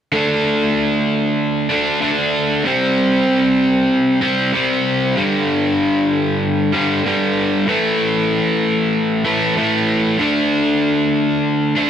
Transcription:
0.12 D3 A3 D4
1.69 D3 A3 D4
2.01 D3 A3 D4
2.65 C3 G3 C4
4.21 C3 G3 C4
4.53 C3 G3 C4
5.15 G2 D3 G3
6.73 G2 D3 G3
7.04 G2 D3 G3
7.67 A2 E3 A3
9.25 A2 E3 A3
9.56 A2 E3 A3
10.19 D3 A3 D4
11.75 D3 A3 D4

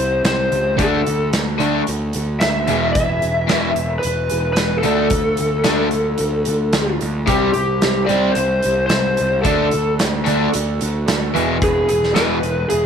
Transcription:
Already playing: C2 C4 C5
0.00 G3 E4
0.24 C2 G3 C4 E4 C5, snare, closed hi-hat
0.52 C#2 G3 C4 E4 C5, closed hi-hat
0.79 D2 D3 A3 D4 F#4 A4, kick, closed hi-hat
1.07 D2, closed hi-hat
1.33 D2 A3 D4 F#4 A4, snare, closed hi-hat
1.58 D3 A3 D4, closed hi-hat
1.87 D2, closed hi-hat
2.13 D2 F#4 A4, closed hi-hat
2.18 D4
2.40 D2 A3 D4 F#4 A4 E5, snare, closed hi-hat
2.68 E1 E2 B2 E3 G#4 B4, closed hi-hat
2.73 E4
2.93 E1 E5, kick, closed hi-hat
2.98 E3 B3 E4 G#4 B4
3.22 E1, closed hi-hat
3.47 E1 E2 B2 E3 B3 E4 G#4, snare, closed hi-hat
3.52 B4
3.76 closed hi-hat
3.99 B4, closed hi-hat
4.05 E1
4.29 E1 E4 G#4 B4, closed hi-hat
4.53 B3 B4, snare, closed hi-hat
4.57 E1 E4 G#4 B4
4.79 A4
4.83 D2 D3 A3 D4 A4, closed hi-hat
4.87 D4 F4
5.10 D2 D3 A3 D4 F4 A4, kick, closed hi-hat
5.37 D2, closed hi-hat
5.64 D2 D3 A3 D4 F4 A4, snare, closed hi-hat
5.91 closed hi-hat
6.18 D2, closed hi-hat
6.45 D2 D4 F4 A4, closed hi-hat
6.73 D2 A3 D4 F4 A4, snare, closed hi-hat
7.01 D2 D4 F4 A4, closed hi-hat
7.26 C2 C3 G3 C4 E4 G4 C5, kick, closed hi-hat
7.30 E3 G3 C4 E4 C5
7.53 C2 G4, closed hi-hat
7.82 C2 G3 C4 E4 G4 C5, snare, closed hi-hat
8.06 C3 G3 C4 D5, closed hi-hat
8.32 C5, closed hi-hat
8.36 C2 E4 G4 C5
8.63 C2 G3 C4 E4 C5, closed hi-hat
8.86 G3 C4 E4 G4 C5, snare, closed hi-hat
8.91 C2 E4 C5
9.17 C2 G3 C4 E4 C5, closed hi-hat
9.42 D2 D3 A3 D4 F#4 A4, kick, closed hi-hat
9.46 D4 F#4 A4
9.71 D2, closed hi-hat
9.97 D2 A3 D4 F#4 A4 C5, snare, closed hi-hat
10.24 D3 A3 D4, closed hi-hat
10.51 D2 D4 F#4 A4, closed hi-hat
10.79 D2 D4 F#4 A4, closed hi-hat
11.06 D2 A3 D4 F#4 A4, snare, closed hi-hat
11.11 A4
11.34 E1 E2 B2 E3 B3 E4 G#4 B4, closed hi-hat
11.62 E1 E3 B3 E4 G#4 B4, kick, closed hi-hat
11.89 E1 G#4, closed hi-hat
12.03 snare
12.13 E2 B2 E3 B3 E4 G#4 B4, snare, closed hi-hat
12.17 E1 E4 G#4 B4
12.43 closed hi-hat
12.69 E1 B3 E4 G#4, closed hi-hat

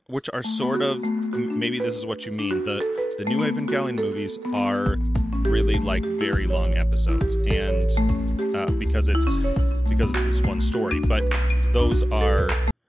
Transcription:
0.16 shaker
0.33 shaker
0.44 A3, shaker
0.62 B3, shaker
0.74 F#4, shaker
0.92 shaker
1.03 A3, shaker
1.22 shaker
1.33 F#4, shaker
1.50 D4, shaker
1.63 shaker
1.80 B4, shaker
1.93 shaker
2.10 shaker
2.22 shaker
2.39 D4, shaker
2.51 F#4, shaker
2.69 shaker
2.80 A4, shaker
2.98 B4, shaker
3.10 shaker
3.27 A3, shaker
3.39 B3, shaker
3.57 shaker
3.68 F#4, shaker
3.87 shaker
3.98 A4, shaker
4.16 shaker
4.28 shaker
4.45 B3, shaker
4.57 B3, shaker
4.75 shaker
4.86 A1, kick, shaker
5.04 shaker
5.15 A3, kick, shaker
5.33 C#4, shaker
5.45 G4, shaker
5.63 shaker
5.74 A3, kick, shaker
5.93 shaker
6.03 G4, shaker
6.21 E4, shaker
6.33 A1, kick, shaker
6.50 C#5, shaker
6.63 shaker
6.81 shaker
6.93 shaker
7.09 E4, shaker
7.21 A1 G4, kick, shaker
7.39 shaker
7.50 A4, kick, shaker
7.68 C#5, shaker
7.81 shaker
7.97 A3, shaker
8.09 C#4, kick, udu, shaker
8.27 shaker
8.39 G4, shaker
8.57 shaker
8.68 E4, kick, shaker
8.85 C#2, shaker
8.98 shaker
9.15 E4, shaker
9.27 E1 C#4, shaker
9.44 C#5, shaker
9.56 B1, kick, shaker
9.74 shaker
9.86 A3, shaker
10.03 B3, kick, shaker
10.15 F#4, clap, shaker
10.33 shaker
10.44 A3, kick, shaker
10.62 shaker
10.74 F#4, shaker
10.91 D4, udu, claves, shaker
11.03 B1, kick, shaker
11.20 B4, shaker
11.33 clap, shaker
11.50 claves, shaker
11.63 shaker
11.79 D4, udu, shaker
11.91 B1 F#4, kick, shaker
12.09 shaker
12.21 A4, shaker
12.38 B4, kick, udu, shaker
12.50 clap, shaker
12.68 A3

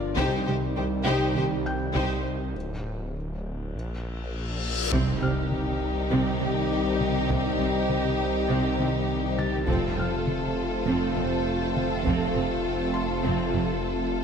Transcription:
Already playing: G1 F3 D4 F4 A#4 C5 D5 C6
0.17 C2 C3 D#3 G3 C4 D#4 G4 C5, taiko
0.46 C2 C3 G3 D#4 G4 C5
0.76 C2 C3 G3 D#4 G4 C5
1.05 C2 C3 D#4 G4 C5
1.35 C2 C3 D#3 D#4 G4 C5
1.66 G5 G6
1.95 C2 C3 D#4 G4 C5, taiko
2.55 D1, reverse cymbal
3.74 A#1
4.92 C2 C3 D#3 G3 C4 D#4 G4 C5 D#5, taiko, impact
5.22 C2 C3 G3 C4 F6
5.52 taiko mid
6.10 C2 C3 C4
6.40 C2 C3 D#3 C4
7.01 taiko mid
7.30 C2 C3 C4, taiko
7.60 C2 C3 G3 C4
7.89 taiko mid
8.48 C2 C3 C4
8.78 C2 C3 D#3 C4
9.38 A6, taiko mid
9.67 F1 F2 C3 F3 A3 C4 F4 A4 C5 F5, taiko
9.97 F1 F2 C4 F6
10.27 taiko mid
10.86 F1 F2 F3 C4
11.16 F1 F2 A3 C4
11.77 taiko mid
12.05 F1 F2 F3 C4, taiko
12.35 F1 F2 C4
12.94 C6
13.24 F1 F2 F3 C4
13.54 F1 F2 A3 C4

